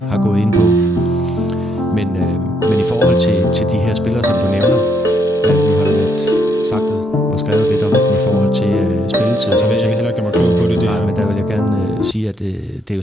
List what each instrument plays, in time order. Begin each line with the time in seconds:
Already playing: felt piano C3, kalimba C5
0.14 felt piano G3
0.53 felt piano F2, kalimba F4
0.96 felt piano C3
1.37 felt piano A3
1.78 felt piano C4
2.21 felt piano C3
2.61 felt piano C4, kalimba A4
3.01 felt piano F2, kalimba C5
3.44 felt piano C3
3.85 felt piano A3
4.24 felt piano C4, kalimba D5
4.61 kalimba C5 D5
4.68 felt piano F4
5.05 kalimba A4
5.44 kalimba A4
5.49 felt piano D3
5.85 kalimba G4
5.90 felt piano A3
6.27 kalimba A4
6.32 felt piano F4
6.72 felt piano A3
7.13 felt piano D3
7.52 kalimba A4
7.92 felt piano C3, kalimba C5
8.32 felt piano G3
8.72 felt piano E4
9.12 felt piano G4, kalimba D5
9.52 felt piano A#4, kalimba C5
10.33 felt piano F2, kalimba A4
10.77 felt piano C3
11.17 felt piano A3
11.58 felt piano C4
12.00 felt piano F4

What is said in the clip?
har gået ind på. Men, øh, men i forhold til, til de her spillere, som du nævner, øh, nu har der været sagt og skrevet lidt om den i forhold til øh, spilletid. og jeg, sådan vil, jeg vil heller ikke gøre mig klog på det. det Nej, er, men der vil jeg gerne øh, sige, at øh, det er jo